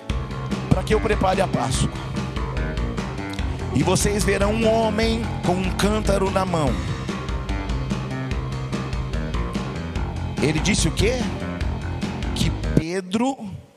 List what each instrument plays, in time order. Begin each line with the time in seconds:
0.09 picked electric bass C2, kick, ride
0.30 picked electric bass C2, ride
0.50 picked electric bass C2, snare, ride
0.71 picked electric bass C2, kick, ride
0.92 picked electric bass G2, kick, ride
1.12 picked electric bass C2, kick, ride
1.33 picked electric bass C2, snare, ride
1.53 picked electric bass C3, ride
1.74 picked electric bass C2, kick, ride
1.94 picked electric bass C2, ride
2.14 picked electric bass C2, snare, ride
2.36 picked electric bass C2, kick, ride
2.57 picked electric bass D#2, kick, ride
2.77 picked electric bass A#1, kick, ride
2.97 picked electric bass C2, snare, ride
3.18 picked electric bass G2, ride
3.39 picked electric bass F1, kick, ride
3.59 picked electric bass F1, ride
3.80 picked electric bass F1, snare, ride
4.00 picked electric bass F1, kick, ride
4.21 picked electric bass C2, kick, ride
4.41 picked electric bass F1, kick, ride
4.62 picked electric bass F1, snare, ride
4.83 picked electric bass F2, ride
5.03 picked electric bass F1, kick, ride
5.22 picked electric bass F1, ride
5.43 picked electric bass F1, snare, ride
5.64 picked electric bass F1, kick, ride
5.85 picked electric bass G#1, kick, ride
6.05 picked electric bass D#2, kick, ride
6.25 picked electric bass F1, snare, ride
6.47 picked electric bass C2, ride
6.67 picked electric bass C2, kick, crash
6.88 picked electric bass C2, ride
7.08 picked electric bass C2, snare, ride
7.29 picked electric bass C2, kick, ride
7.49 picked electric bass G2, kick, ride
7.69 picked electric bass C2, kick, ride
7.90 picked electric bass C2, snare, ride
8.11 picked electric bass C3, ride
8.31 picked electric bass C2, kick, ride
8.51 picked electric bass C2, ride
8.72 picked electric bass C2, snare, ride
8.93 picked electric bass C2, kick, ride
9.13 picked electric bass D#2, kick, ride
9.34 picked electric bass A#1, kick, ride
9.54 picked electric bass C2, snare, ride
9.74 picked electric bass E2, ride
9.95 picked electric bass F1, kick, ride
10.15 picked electric bass F1, ride
10.37 picked electric bass F1, snare, ride
10.57 picked electric bass F1, kick, ride
10.78 picked electric bass C2, kick, ride
10.99 picked electric bass F1, kick, ride
11.19 picked electric bass F1, snare, ride
11.40 picked electric bass F2, ride
11.61 picked electric bass F1, kick, ride
11.81 picked electric bass F1, ride
12.01 picked electric bass F1, snare, ride
12.22 picked electric bass F1, kick, ride
12.43 picked electric bass G#1, kick, ride
12.63 picked electric bass D#2, kick, ride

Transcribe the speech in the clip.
para que eu prepare a Páscoa. E vocês verão um homem com um cântaro na mão Ele disse o quê? Que Pedro